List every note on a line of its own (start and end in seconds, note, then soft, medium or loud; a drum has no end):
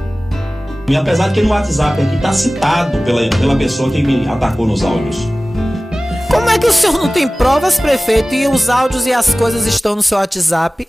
0.00 0.31 F1 medium
0.00 0.31 D3 medium
0.00 0.31 G3 soft
0.00 0.31 A#3 soft
0.00 0.32 D4 soft
0.00 0.31 G4 soft
0.31 0.93 G1 loud
0.31 0.69 G2 medium
0.31 0.69 D3 medium
0.31 0.69 G3 medium
0.31 0.69 C4 medium
0.31 0.68 E4 medium
0.31 0.66 G4 medium
0.31 kick loud
0.31 shaker medium
0.67 1.04 G3 soft
0.67 1.05 C4 soft
0.67 1.07 E4 medium
0.67 1.06 G4 medium
0.67 shaker medium
0.88 shaker soft
1.05 1.37 G2 medium
1.05 1.82 G3 medium
1.05 1.82 C4 medium
1.05 1.81 E4 medium
1.05 1.83 G4 medium
1.05 1.85 C5 medium
1.05 finger snap loud
1.05 shaker medium
1.43 1.74 C2 medium
1.43 kick medium
1.43 shaker medium
1.62 finger snap soft
1.62 shaker medium
1.81 2.56 G2 medium
1.81 2.12 G2 medium
1.81 2.56 D3 medium
1.81 2.55 G3 medium
1.81 2.57 C4 medium
1.81 2.57 E4 medium
1.81 2.59 G4 medium
1.81 2.21 E5 loud
1.81 kick medium
1.81 shaker medium
2.18 2.80 G1 medium
2.18 2.59 C5 medium
2.18 kick medium
2.18 shaker soft
2.36 shaker soft
2.56 2.93 G3 medium
2.56 2.93 C4 medium
2.56 2.94 E4 medium
2.56 2.92 G4 medium
2.56 3.34 D5 medium
2.56 finger snap medium
2.56 shaker medium
2.93 3.24 F1 medium
2.93 4.10 F3 medium
2.93 4.04 A3 medium
2.93 3.68 C4 medium
2.93 3.68 F4 medium
2.93 3.65 G4 medium
2.93 kick medium
2.93 shaker soft
3.13 shaker soft
3.31 3.61 F1 loud
3.31 5.51 C5 medium
3.31 shaker medium
3.66 4.05 C4 soft
3.66 4.06 F4 medium
3.66 4.05 G4 soft
3.66 shaker medium
3.87 4.02 F1 loud
4.04 4.36 C2 medium
4.04 4.79 A3 medium
4.04 4.79 C4 medium
4.04 4.80 F4 medium
4.04 4.80 G4 medium
4.04 finger snap loud
4.04 shaker medium
4.42 4.73 D2 medium
4.42 kick medium
4.42 shaker soft
4.62 shaker soft
4.80 5.11 C2 medium
4.80 5.61 F3 medium
4.80 5.54 A3 medium
4.80 5.54 C4 medium
4.80 5.56 F4 medium
4.80 5.55 G4 medium
4.80 kick medium
5.17 5.48 A1 medium
5.54 5.70 F1 medium
5.54 6.29 A3 medium
5.54 6.29 C4 medium
5.54 6.30 F4 medium
5.54 6.31 G4 medium
5.73 snare medium
5.91 6.22 C2 medium
5.91 6.66 F5 loud
5.91 snare medium
6.11 snare medium
6.29 6.60 D2 loud
6.29 6.66 D3 medium
6.29 6.67 F3 medium
6.29 6.66 D4 medium
6.29 6.66 F4 medium
6.29 6.65 A4 medium
6.29 kick loud
6.29 crash medium
6.66 7.13 D2 medium
6.66 7.02 D3 medium
6.66 7.02 F3 medium
6.66 7.03 D4 medium
6.66 7.04 F4 medium
6.66 7.04 A4 medium
6.66 7.37 E5 loud
6.66 shaker medium
7.03 7.41 D3 medium
7.03 7.41 F3 medium
7.03 7.41 D4 medium
7.03 7.41 F4 medium
7.03 7.39 A4 medium
7.03 snare loud
7.03 shaker medium
7.41 7.87 D2 loud
7.41 7.78 D4 soft
7.41 7.79 F4 soft
7.41 7.78 A4 medium
7.41 7.80 D5 medium
7.41 kick medium
7.41 shaker soft
7.60 shaker medium
7.78 8.15 F3 medium
7.78 8.16 D4 medium
7.78 8.15 F4 medium
7.78 8.13 A4 medium
7.78 8.17 F5 loud
7.78 kick medium
7.78 shaker medium
8.15 8.77 D2 medium
8.15 8.92 D4 soft
8.15 8.89 F4 medium
8.15 8.88 A4 medium
8.15 8.53 D5 medium
8.15 kick medium
8.15 shaker medium
8.34 shaker soft
8.53 9.30 C5 medium
8.53 snare loud
8.53 shaker medium
8.89 9.27 D4 soft
8.89 9.27 F4 soft
8.89 9.27 A4 medium
8.89 kick medium
8.89 shaker medium
9.26 9.58 G1 loud
9.26 9.64 G2 medium
9.26 9.64 D3 medium
9.26 9.65 G3 medium
9.26 9.65 A#3 medium
9.26 9.64 D4 medium
9.26 9.64 G4 medium
9.26 9.77 A#4 medium
9.26 kick loud
9.26 shaker medium
9.65 9.77 G1 loud
9.65 9.77 G2 medium
9.65 9.77 D3 medium
9.65 9.77 G3 medium
9.65 9.77 A#3 medium
9.65 9.77 D4 medium
9.65 9.77 G4 medium
9.65 shaker medium